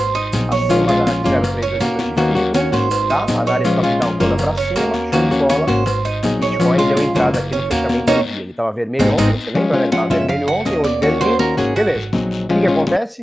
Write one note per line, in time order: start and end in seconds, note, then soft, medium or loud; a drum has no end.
0.00 0.29 G#1 medium
0.00 0.14 C5 medium
0.15 0.51 D#4 medium
0.15 high conga soft
0.15 maracas soft
0.32 1.20 A#1 loud
0.32 0.69 F#3 soft
0.32 0.69 C4 medium
0.32 0.70 D#4 soft
0.32 0.70 G#4 soft
0.32 cowbell medium
0.32 high conga medium
0.32 short guiro medium
0.32 maracas medium
0.51 0.88 C#5 medium
0.51 high conga medium
0.51 short guiro medium
0.51 maracas soft
0.69 0.87 F3 medium
0.69 0.88 G#3 medium
0.69 0.87 C#4 medium
0.69 0.87 F4 medium
0.69 cowbell loud
0.69 long guiro medium
0.69 maracas medium
0.88 1.06 G#3 medium
0.88 1.06 C#4 medium
0.88 1.06 F4 medium
0.88 1.24 F4 medium
0.88 high conga soft
0.88 maracas soft
1.06 1.24 F3 medium
1.06 1.25 G#3 medium
1.06 1.24 C#4 medium
1.06 1.23 F4 medium
1.06 cowbell medium
1.06 high conga loud
1.06 short guiro medium
1.06 maracas medium
1.24 1.77 F#1 loud
1.24 1.43 G#3 medium
1.24 1.61 A#3 medium
1.24 1.43 C#4 medium
1.24 1.43 F4 medium
1.24 high conga soft
1.24 low conga medium
1.24 short guiro medium
1.24 maracas soft
1.43 muted nylon-string guitar stroke medium
1.43 cowbell loud
1.43 high conga soft
1.43 long guiro medium
1.43 maracas medium
1.62 1.80 C#4 medium
1.62 high conga soft
1.62 maracas soft
1.80 2.67 D#2 medium
1.80 2.16 A#3 medium
1.80 2.17 A#3 medium
1.80 2.16 C#4 medium
1.80 2.17 F#4 medium
1.80 cowbell medium
1.80 high conga soft
1.80 short guiro medium
1.80 maracas medium
1.99 cowbell medium
1.99 high conga medium
1.99 short guiro medium
1.99 maracas soft
2.17 2.35 D#3 medium
2.17 2.35 A#3 medium
2.17 2.54 A#3 medium
2.17 2.35 C#4 medium
2.17 2.34 F#4 medium
2.17 cowbell loud
2.17 high conga soft
2.17 long guiro medium
2.17 maracas medium
2.35 2.53 A#3 medium
2.35 2.54 C#4 medium
2.35 2.53 F#4 medium
2.35 high conga soft
2.35 maracas soft
2.54 2.72 D#3 medium
2.54 2.72 A#3 medium
2.54 2.73 C#4 medium
2.54 2.72 C#4 medium
2.54 2.71 F#4 medium
2.54 cowbell medium
2.54 high conga loud
2.54 short guiro medium
2.54 maracas medium
2.72 3.24 G#1 medium
2.72 2.91 A#3 medium
2.72 2.91 C#4 medium
2.72 2.90 F#4 medium
2.72 3.09 C5 medium
2.72 cowbell medium
2.72 high conga soft
2.72 short guiro medium
2.72 maracas soft
2.91 muted nylon-string guitar stroke medium
2.91 cowbell loud
2.91 high conga soft
2.91 long guiro medium
2.91 maracas medium
3.09 3.46 D#4 medium
3.09 high conga soft
3.09 maracas soft
3.28 4.15 A#1 medium
3.28 3.64 F#3 soft
3.28 3.65 C4 soft
3.28 3.65 D#4 medium
3.28 3.65 G#4 medium
3.28 cowbell medium
3.28 high conga medium
3.28 short guiro medium
3.28 maracas medium
3.46 3.83 C#5 medium
3.46 short guiro medium
3.46 maracas soft
3.64 3.83 F3 medium
3.64 3.83 G#3 medium
3.64 3.83 C#4 medium
3.64 3.82 F4 medium
3.64 cowbell loud
3.64 high conga soft
3.64 long guiro medium
3.64 maracas medium
3.83 4.01 G#3 medium
3.83 4.02 C#4 medium
3.83 4.01 F4 medium
3.83 4.20 F4 medium
3.83 high conga soft
3.83 maracas soft
4.02 4.20 F3 medium
4.02 4.20 G#3 medium
4.02 4.20 C#4 medium
4.02 4.19 F4 medium
4.02 cowbell medium
4.02 high conga loud
4.02 short guiro medium
4.02 maracas medium
4.20 4.72 F#1 loud
4.20 4.38 G#3 medium
4.20 4.56 A#3 medium
4.20 4.38 C#4 medium
4.20 4.38 F4 medium
4.20 high conga soft
4.20 low conga medium
4.20 short guiro medium
4.20 maracas soft
4.39 muted nylon-string guitar stroke medium
4.39 cowbell loud
4.39 high conga soft
4.39 low conga medium
4.39 long guiro medium
4.39 maracas medium
4.58 4.75 C#4 medium
4.58 high conga soft
4.58 maracas soft
4.76 5.62 D#2 medium
4.76 5.12 A#3 medium
4.76 5.12 A#3 soft
4.76 5.13 C#4 medium
4.76 5.13 F#4 soft
4.76 cowbell medium
4.76 high conga soft
4.76 short guiro medium
4.76 maracas medium
4.94 cowbell medium
4.94 high conga medium
4.94 short guiro medium
4.94 maracas soft
5.12 5.30 D#3 medium
5.12 5.49 A#3 medium
5.12 5.31 A#3 medium
5.12 5.31 C#4 medium
5.12 5.30 F#4 medium
5.12 cowbell loud
5.12 high conga soft
5.12 long guiro medium
5.12 maracas medium
5.31 5.49 A#3 medium
5.31 5.49 C#4 medium
5.31 5.49 F#4 medium
5.31 high conga soft
5.31 maracas soft
5.49 5.67 D#3 soft
5.49 5.67 A#3 medium
5.49 5.68 C#4 medium
5.49 5.67 C#4 medium
5.49 5.66 F#4 medium
5.49 cowbell medium
5.49 high conga loud
5.49 short guiro medium
5.49 maracas medium
5.67 6.20 G#1 loud
5.67 5.86 A#3 medium
5.67 5.86 C#4 medium
5.67 5.86 F#4 medium
5.67 6.04 C5 medium
5.67 cowbell medium
5.67 high conga soft
5.67 short guiro medium
5.67 maracas soft
5.86 muted nylon-string guitar stroke medium
5.86 cowbell loud
5.86 high conga soft
5.86 long guiro medium
5.86 maracas medium
6.05 6.41 D#4 medium
6.05 high conga soft
6.05 maracas soft
6.23 7.10 A#1 medium
6.23 6.59 F#3 soft
6.23 6.60 C4 medium
6.23 6.60 D#4 medium
6.23 6.60 G#4 medium
6.23 cowbell medium
6.23 high conga medium
6.23 short guiro medium
6.23 maracas medium
6.42 6.78 C#5 medium
6.42 high conga medium
6.42 short guiro medium
6.42 maracas soft
6.60 6.78 F3 medium
6.60 6.78 G#3 medium
6.60 6.78 C#4 medium
6.60 6.77 F4 medium
6.60 cowbell loud
6.60 long guiro medium
6.60 maracas medium
6.78 6.96 G#3 medium
6.78 6.97 C#4 medium
6.78 6.96 F4 medium
6.78 7.14 F4 medium
6.78 high conga soft
6.78 maracas soft
6.96 7.15 F3 medium
6.96 7.15 G#3 medium
6.96 7.14 C#4 medium
6.96 7.14 F4 medium
6.96 cowbell medium
6.96 high conga loud
6.96 short guiro medium
6.96 maracas medium
7.15 7.67 F#1 medium
7.15 7.34 G#3 medium
7.15 7.51 A#3 medium
7.15 7.33 C#4 medium
7.15 7.33 F4 medium
7.15 high conga soft
7.15 low conga medium
7.15 short guiro medium
7.15 maracas soft
7.34 muted nylon-string guitar stroke medium
7.34 cowbell loud
7.34 high conga soft
7.34 long guiro medium
7.34 maracas medium
7.53 7.70 C#4 medium
7.53 high conga soft
7.53 maracas soft
7.71 8.05 D#2 loud
7.71 8.07 A#3 medium
7.71 8.06 A#3 soft
7.71 8.06 C#4 medium
7.71 8.08 F#4 medium
7.71 cowbell medium
7.71 high conga soft
7.71 short guiro medium
7.71 maracas medium
7.89 cowbell medium
7.89 high conga medium
7.89 short guiro medium
7.89 maracas soft
8.07 8.21 D#2 loud
8.07 8.19 A#3 loud
8.07 8.19 C#4 loud
8.07 8.19 D#4 loud
8.07 8.20 F#4 medium
8.07 cowbell loud
8.07 high conga medium
8.07 long guiro medium
8.07 maracas medium
8.99 9.14 G#1 loud
8.99 9.11 G#3 loud
8.99 9.12 G#3 medium
8.99 9.11 C4 medium
8.99 9.12 C4 loud
8.99 9.11 D#4 medium
8.99 9.12 D#4 medium
8.99 cowbell loud
8.99 high conga loud
8.99 long guiro medium
8.99 maracas loud
9.18 9.32 G#1 loud
9.18 9.30 G#3 medium
9.18 9.30 C4 medium
9.18 9.30 D#4 medium
9.18 cowbell loud
9.18 high conga loud
9.18 long guiro loud
9.18 maracas loud
9.55 9.73 F3 medium
9.55 9.73 G#3 medium
9.55 9.73 C#4 medium
9.55 9.72 F4 medium
9.55 high bongo medium
9.55 high conga soft
9.55 long guiro medium
9.73 9.91 G#3 medium
9.73 9.92 C#4 medium
9.73 9.91 F4 medium
9.73 high bongo soft
9.73 high conga soft
9.92 10.10 F3 soft
9.92 10.10 G#3 medium
9.92 10.10 C#4 medium
9.92 10.09 F4 medium
9.92 10.10 F#5 medium
9.92 high bongo medium
9.92 high conga medium
9.92 short guiro medium
10.10 10.62 F#1 medium
10.10 10.29 G#3 soft
10.10 10.28 C#4 medium
10.10 10.28 F4 medium
10.10 10.29 E5 medium
10.10 high bongo soft
10.10 high conga soft
10.10 low conga medium
10.10 short guiro medium
10.29 10.47 F5 medium
10.29 muted nylon-string guitar stroke medium
10.29 high bongo medium
10.29 high conga soft
10.29 low conga medium
10.29 long guiro medium
10.47 10.65 F#5 loud
10.47 high bongo soft
10.47 high conga soft
10.65 11.52 D#2 medium
10.65 11.01 A#3 medium
10.65 11.02 C#4 soft
10.65 11.02 F#4 soft
10.65 10.84 D#5 medium
10.65 high bongo soft
10.65 low bongo medium
10.65 high conga soft
10.65 short guiro medium
10.84 11.02 D5 medium
10.84 high conga medium
10.84 short guiro medium
11.02 11.20 D#3 medium
11.02 11.20 A#3 medium
11.02 11.20 C#4 medium
11.02 11.19 F#4 medium
11.02 11.21 C#5 medium
11.02 high bongo medium
11.02 high conga soft
11.02 long guiro medium
11.21 11.38 A#3 medium
11.21 11.39 C#4 medium
11.21 11.39 F#4 medium
11.21 11.39 C5 medium
11.21 high bongo soft
11.21 high conga soft
11.39 11.57 D#3 soft
11.39 11.57 A#3 medium
11.39 11.57 C#4 medium
11.39 11.56 F#4 medium
11.39 11.57 A#4 medium
11.39 high bongo medium
11.39 high conga medium
11.39 short guiro medium
11.57 11.92 G#1 medium
11.57 11.76 A#3 medium
11.57 11.76 C#4 medium
11.57 11.75 F#4 medium
11.57 11.76 G#4 medium
11.57 high bongo soft
11.57 short guiro medium
11.76 12.46 F#4 medium
11.76 muted nylon-string guitar stroke medium
11.76 high bongo medium
11.76 high conga soft
11.76 long guiro medium
11.95 12.12 G#1 medium
11.95 high bongo soft
11.95 high conga soft
12.13 12.96 A#1 medium
12.13 12.49 F#3 soft
12.13 12.49 C4 medium
12.13 12.50 D#4 medium
12.13 12.50 G#4 soft
12.13 high bongo soft
12.13 low bongo medium
12.13 high conga medium
12.13 short guiro medium
12.31 short guiro medium
12.49 12.67 F3 medium
12.49 12.68 G#3 medium
12.49 12.68 C#4 medium
12.49 12.67 F4 medium
12.49 high bongo medium
12.49 high conga soft
12.49 long guiro medium
12.68 12.86 G#3 medium
12.68 12.86 C#4 medium
12.68 12.86 F4 medium
12.68 high bongo soft
12.68 high conga soft
12.86 12.96 F3 soft
12.86 12.96 G#3 medium
12.86 12.96 C#4 medium
12.86 12.96 F4 medium
12.86 high bongo medium
12.86 high conga medium
12.86 short guiro medium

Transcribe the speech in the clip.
acima da, de 0,382 de FIBO, tá? Análise top-down toda para cima, show de bola. Bitcoin deu entrada aqui no fechamento do dia. Ele estava vermelho ontem, você lembra, né? Ele estava vermelho ontem, hoje verdinho. Beleza. O que, que acontece?